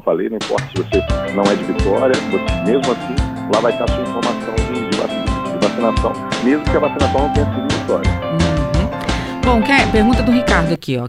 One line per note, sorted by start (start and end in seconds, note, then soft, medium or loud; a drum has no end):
0.41 snare medium
0.58 high tom medium
0.76 mid tom medium
0.92 1.07 E5 loud
0.92 floor tom medium
1.08 1.25 C3 medium
1.08 1.76 C3 medium
1.08 1.25 G3 medium
1.08 1.20 C5 medium
1.08 1.27 D5 medium
1.08 1.20 E5 medium
1.08 1.20 G5 loud
1.08 kick loud
1.08 closed hi-hat medium
1.24 1.42 C3 medium
1.24 1.43 G3 medium
1.24 1.74 C5 medium
1.24 1.37 C5 medium
1.24 1.37 E5 medium
1.24 1.38 G5 medium
1.24 closed hi-hat medium
1.43 1.59 C3 medium
1.43 1.60 E3 medium
1.43 1.60 A3 medium
1.43 1.61 A3 medium
1.43 1.61 C4 medium
1.43 1.59 E4 medium
1.43 1.54 C5 medium
1.43 1.54 E5 medium
1.43 1.54 G5 medium
1.43 snare loud
1.43 closed hi-hat medium
1.60 1.76 C3 medium
1.60 1.77 A3 medium
1.60 1.79 C4 soft
1.60 1.78 E4 medium
1.60 1.72 C5 medium
1.60 1.73 E5 medium
1.60 1.73 G5 medium
1.60 closed hi-hat medium
1.75 1.94 C3 medium
1.75 1.94 G3 medium
1.75 1.93 A4 medium
1.75 1.89 C5 loud
1.75 1.89 E5 medium
1.75 1.89 G5 loud
1.75 kick loud
1.75 closed hi-hat loud
1.80 2.13 A2 medium
1.94 2.12 C3 medium
1.94 2.12 G3 medium
1.94 2.11 A4 medium
1.94 2.06 C5 medium
1.94 2.06 E5 medium
1.94 2.07 G5 medium
1.94 closed hi-hat medium
2.11 2.47 G2 medium
2.11 2.29 C3 medium
2.11 2.30 A3 medium
2.11 2.29 C5 loud
2.11 2.24 C5 medium
2.11 2.24 E5 medium
2.11 2.25 G5 medium
2.11 snare loud
2.11 closed hi-hat medium
2.30 2.47 C3 medium
2.30 2.47 A3 medium
2.30 2.49 C5 loud
2.30 2.42 C5 medium
2.30 2.42 E5 medium
2.30 2.42 G5 medium
2.30 closed hi-hat medium
2.46 3.14 F2 medium
2.46 2.65 F2 medium
2.46 2.65 C3 medium
2.46 2.58 C5 medium
2.46 2.80 E5 medium
2.46 2.58 F5 medium
2.46 2.58 A5 loud
2.46 kick loud
2.46 closed hi-hat medium
2.64 2.82 F2 medium
2.64 2.82 C3 medium
2.64 2.76 C5 medium
2.64 2.76 F5 medium
2.64 2.76 A5 medium
2.64 closed hi-hat medium
2.82 2.99 F2 medium
2.82 3.00 D3 medium
2.82 2.99 D3 loud
2.82 3.00 A3 medium
2.82 3.00 C4 medium
2.82 2.99 F4 medium
2.82 2.93 C5 medium
2.82 3.69 F5 medium
2.82 2.94 F5 medium
2.82 2.94 C6 medium
2.82 snare loud
2.82 closed hi-hat medium
3.00 3.17 F2 medium
3.00 3.17 D3 medium
3.00 3.18 C4 soft
3.00 3.17 F4 medium
3.00 3.11 C5 medium
3.00 3.11 F5 medium
3.00 3.11 A5 medium
3.00 closed hi-hat medium
3.17 3.34 F2 medium
3.17 3.51 A2 medium
3.17 3.35 C3 medium
3.17 3.29 C5 medium
3.17 3.29 F5 medium
3.17 3.29 A5 loud
3.17 kick loud
3.17 closed hi-hat medium
3.36 3.52 F2 medium
3.36 3.52 C3 medium
3.36 3.46 C5 medium
3.36 3.46 F5 medium
3.36 3.47 A5 medium
3.36 closed hi-hat medium
3.53 3.69 F2 medium
3.53 3.86 B2 medium
3.53 3.69 D3 medium
3.53 3.64 C5 medium
3.53 3.64 F5 medium
3.53 3.64 A5 loud
3.53 snare loud
3.53 closed hi-hat medium
3.69 3.86 F2 medium
3.69 3.87 D3 medium
3.69 3.81 C5 medium
3.69 3.86 E5 loud
3.69 3.81 F5 medium
3.69 3.81 A5 medium
3.69 closed hi-hat medium
3.87 4.54 C3 medium
3.87 4.04 C3 medium
3.87 4.04 G3 medium
3.87 3.98 C5 loud
3.87 4.03 D5 loud
3.87 3.98 E5 medium
3.87 3.99 G5 loud
3.87 kick loud
3.87 closed hi-hat medium
4.03 4.21 C3 medium
4.03 4.21 G3 medium
4.03 4.39 C5 medium
4.03 4.16 C5 medium
4.03 4.16 E5 medium
4.03 4.16 G5 medium
4.03 closed hi-hat medium
4.22 4.38 C3 medium
4.22 4.39 E3 medium
4.22 4.39 A3 medium
4.22 4.40 C4 medium
4.22 4.39 E4 medium
4.22 4.34 C5 medium
4.22 4.34 E5 medium
4.22 4.34 G5 medium
4.22 snare medium
4.22 closed hi-hat medium
4.40 4.56 C3 medium
4.40 4.56 A3 medium
4.40 4.58 C4 soft
4.40 4.57 E4 soft
4.40 4.51 C5 medium
4.40 4.51 E5 medium
4.40 4.52 G5 medium
4.40 closed hi-hat medium
4.56 5.24 G2 medium
4.56 4.73 C3 medium
4.56 4.73 G3 medium
4.56 4.72 A4 medium
4.56 4.69 C5 loud
4.56 4.69 E5 medium
4.56 4.69 A5 loud
4.56 kick loud
4.56 closed hi-hat loud
4.73 4.91 C3 medium
4.73 4.91 G3 medium
4.73 5.06 A4 loud
4.73 4.85 C5 medium
4.73 4.86 E5 medium
4.73 4.86 G5 medium
4.73 closed hi-hat medium
4.92 5.08 C3 medium
4.92 5.09 E3 medium
4.92 5.08 A3 medium
4.92 5.10 A3 medium
4.92 5.10 C4 medium
4.92 5.09 E4 medium
4.92 5.03 C5 medium
4.92 5.03 E5 medium
4.92 5.03 G5 medium
4.92 snare loud
4.92 closed hi-hat medium
5.09 5.26 C3 medium
5.09 5.26 A3 medium
5.09 5.27 C4 medium
5.09 5.27 E4 medium
5.09 5.20 C5 medium
5.09 5.25 E5 medium
5.09 5.20 E5 medium
5.09 5.20 G5 medium
5.09 closed hi-hat medium
5.26 5.93 C3 medium
5.26 5.43 C3 medium
5.26 5.43 G3 medium
5.26 5.45 C5 medium
5.26 5.37 C5 medium
5.26 5.37 E5 medium
5.26 5.38 G5 loud
5.26 kick loud
5.26 closed hi-hat medium
5.44 5.60 C3 medium
5.44 5.61 G3 medium
5.44 5.55 C5 medium
5.44 5.79 D5 medium
5.44 5.55 E5 medium
5.44 5.55 G5 medium
5.44 closed hi-hat medium
5.61 5.77 C3 medium
5.61 5.78 E3 medium
5.61 5.78 A3 medium
5.61 5.79 C4 medium
5.61 5.77 E4 medium
5.61 5.73 C5 medium
5.61 5.73 E5 medium
5.61 5.73 G5 medium
5.61 snare loud
5.61 closed hi-hat medium
5.78 5.95 C3 medium
5.78 5.95 A3 medium
5.78 5.96 C4 soft
5.78 5.95 E4 medium
5.78 5.90 C5 medium
5.78 6.45 C5 medium
5.78 5.90 E5 medium
5.78 5.90 G5 medium
5.78 closed hi-hat medium
5.96 6.62 G2 medium
5.96 6.12 C3 medium
5.96 6.12 G3 medium
5.96 6.07 C5 medium
5.96 6.08 E5 medium
5.96 6.08 G5 loud
5.96 kick loud
5.96 closed hi-hat medium
6.14 6.29 C3 medium
6.14 6.30 G3 medium
6.14 6.25 C5 medium
6.14 6.25 E5 medium
6.14 6.25 G5 medium
6.14 closed hi-hat medium
6.30 6.47 C3 medium
6.30 6.47 E3 medium
6.30 6.48 A3 medium
6.30 6.47 A3 medium
6.30 6.47 C4 medium
6.30 6.46 E4 medium
6.30 6.42 C5 medium
6.30 6.42 E5 medium
6.30 6.42 G5 loud
6.30 snare loud
6.30 closed hi-hat medium
6.47 6.64 C3 medium
6.47 6.65 A3 medium
6.47 6.65 C4 soft
6.47 6.64 E4 medium
6.47 6.59 C5 medium
6.47 6.60 E5 medium
6.47 6.60 G5 medium
6.47 closed hi-hat medium
6.65 7.31 C3 medium
6.65 6.82 C3 medium
6.65 6.82 G3 loud
6.65 6.77 C5 loud
6.65 6.85 C5 loud
6.65 6.77 E5 medium
6.65 6.77 G5 loud
6.65 kick loud
6.65 closed hi-hat medium
6.83 6.99 C3 medium
6.83 6.99 G3 medium
6.83 6.94 C5 medium
6.83 6.94 E5 medium
6.83 6.95 G5 medium
6.83 6.88 A5 medium
6.83 muted upright bass stroke medium
6.99 7.17 F2 medium
6.99 7.16 C3 medium
6.99 7.17 E3 loud
6.99 7.17 G3 medium
6.99 7.17 A3 medium
6.99 7.16 C4 loud
6.99 7.15 E4 medium
6.99 7.11 C5 medium
6.99 7.12 E5 medium
6.99 7.17 G5 medium
6.99 snare medium
6.99 closed hi-hat medium
7.16 7.33 C3 medium
7.16 7.34 G3 medium
7.16 7.34 C4 soft
7.16 7.34 E4 medium
7.16 7.29 C5 medium
7.16 7.29 E5 medium
7.16 7.35 G5 loud
7.16 7.29 G5 medium
7.16 kick medium
7.16 closed hi-hat medium
7.34 7.52 G2 medium
7.34 7.68 A2 medium
7.34 7.51 C3 medium
7.34 7.51 A3 loud
7.34 7.46 C5 medium
7.34 7.52 E5 loud
7.34 7.46 E5 medium
7.34 7.46 A5 medium
7.34 kick loud
7.34 closed hi-hat medium
7.52 7.68 C3 medium
7.52 7.68 A3 medium
7.52 7.63 C5 medium
7.52 8.04 D5 loud
7.52 7.63 E5 medium
7.52 7.63 G5 loud
7.52 muted upright bass stroke medium
7.69 8.03 G2 medium
7.69 7.86 A2 medium
7.69 7.85 C3 medium
7.69 7.86 G3 medium
7.69 7.80 C5 medium
7.69 7.80 E5 medium
7.69 7.81 G5 loud
7.69 snare loud
7.69 closed hi-hat medium
7.86 8.03 C3 medium
7.86 8.03 G3 medium
7.86 7.99 C5 medium
7.86 7.99 E5 medium
7.86 7.99 G5 medium
7.86 muted upright bass stroke medium
7.86 closed hi-hat medium
8.03 8.70 F2 medium
8.03 8.20 F2 medium
8.03 8.21 F2 medium
8.03 8.21 C3 medium
8.03 8.22 C5 loud
8.03 8.15 C5 loud
8.03 8.16 F5 medium
8.03 8.15 A5 loud
8.03 kick loud
8.03 closed hi-hat medium
8.22 8.38 F2 medium
8.22 8.38 C3 medium
8.22 8.33 C5 medium
8.22 8.38 D5 medium
8.22 8.33 F5 medium
8.22 8.33 C6 medium
8.22 muted upright bass stroke medium
8.39 8.56 E2 medium
8.39 8.55 F2 medium
8.39 8.56 C3 medium
8.39 8.56 D3 medium
8.39 8.56 A3 loud
8.39 8.56 C4 loud
8.39 8.54 F4 loud
8.39 8.50 C5 medium
8.39 9.05 D5 medium
8.39 8.50 F5 medium
8.39 8.51 A5 medium
8.39 snare loud
8.39 closed hi-hat medium
8.55 8.72 F2 medium
8.55 8.73 C3 medium
8.55 8.74 C4 soft
8.55 8.73 F4 medium
8.55 8.68 C5 medium
8.55 8.68 F5 medium
8.55 8.68 A5 medium
8.55 kick medium
8.55 closed hi-hat medium
8.74 8.90 D2 medium
8.74 8.89 F2 medium
8.74 9.40 A2 medium
8.74 8.90 D3 medium
8.74 8.85 C5 medium
8.74 8.85 F5 medium
8.74 8.85 B5 medium
8.74 kick loud
8.74 closed hi-hat medium
8.90 9.07 F2 medium
8.90 9.07 D3 medium
8.90 9.02 C5 loud
8.90 9.02 F5 loud
8.90 9.03 A5 loud
8.90 muted upright bass stroke medium
9.08 9.25 A1 medium
9.08 9.24 F2 medium
9.08 9.24 C3 medium
9.08 9.25 D3 medium
9.08 9.26 A3 medium
9.08 9.26 C4 medium
9.08 9.25 F4 loud
9.08 9.19 C5 loud
9.08 9.19 F5 loud
9.08 9.19 A5 loud
9.08 snare loud
9.08 closed hi-hat medium
9.26 9.42 F2 medium
9.26 9.41 C3 medium
9.26 9.44 C4 soft
9.26 9.43 F4 medium
9.26 9.37 C5 medium
9.26 9.37 F5 medium
9.26 9.38 A5 medium
9.26 muted upright bass stroke medium
9.26 closed hi-hat medium
9.42 9.60 C2 loud
9.42 9.59 C3 medium
9.42 10.09 C3 medium
9.42 9.59 G3 loud
9.42 9.61 C5 loud
9.42 9.54 C5 medium
9.42 9.54 E5 medium
9.42 9.55 G5 loud
9.42 kick loud
9.42 closed hi-hat medium
9.60 9.76 C3 medium
9.60 9.76 G3 medium
9.60 9.71 C5 medium
9.60 9.72 E5 medium
9.60 9.72 G5 medium
9.60 9.78 A5 medium
9.60 muted upright bass stroke medium
9.77 9.95 G1 medium
9.77 9.93 C3 medium
9.77 9.95 E3 medium
9.77 9.93 G3 loud
9.77 9.95 A3 medium
9.77 9.95 C4 medium
9.77 9.95 E4 medium
9.77 9.89 C5 medium
9.77 9.89 E5 medium
9.77 9.95 G5 loud
9.77 9.89 G5 medium
9.77 snare loud
9.77 closed hi-hat medium
9.94 10.11 C3 medium
9.94 10.11 G3 medium
9.94 10.13 C4 soft
9.94 10.13 E4 medium
9.94 10.06 C5 medium
9.94 10.06 E5 medium
9.94 10.12 G5 medium
9.94 10.06 A5 medium
9.94 muted upright bass stroke medium
9.94 kick medium
9.94 closed hi-hat medium
10.12 10.29 A1 loud
10.12 10.76 G2 medium
10.12 10.28 C3 medium
10.12 10.28 A3 medium
10.12 10.24 C5 medium
10.12 10.24 E5 medium
10.12 10.32 E5 medium
10.12 10.24 G5 medium
10.12 kick loud
10.12 closed hi-hat medium
10.30 10.46 C3 medium
10.30 10.46 A3 medium
10.30 10.41 C5 medium
10.30 10.76 D5 loud
10.30 10.41 E5 medium
10.30 10.41 G5 medium
10.30 muted upright bass stroke medium
10.47 10.64 B1 loud
10.47 10.63 C3 medium
10.47 10.64 E3 medium
10.47 10.63 G3 medium
10.47 10.64 A3 medium
10.47 10.64 C4 medium
10.47 10.64 E4 loud
10.47 10.59 C5 medium
10.47 10.59 E5 medium
10.47 10.59 G5 loud
10.47 snare loud
10.47 closed hi-hat medium
10.65 10.76 C3 medium
10.65 10.76 G3 medium
10.65 10.76 C4 medium
10.65 10.76 E4 medium
10.65 10.76 C5 medium
10.65 10.76 E5 medium
10.65 10.76 G5 medium
10.65 muted upright bass stroke medium
10.65 closed hi-hat medium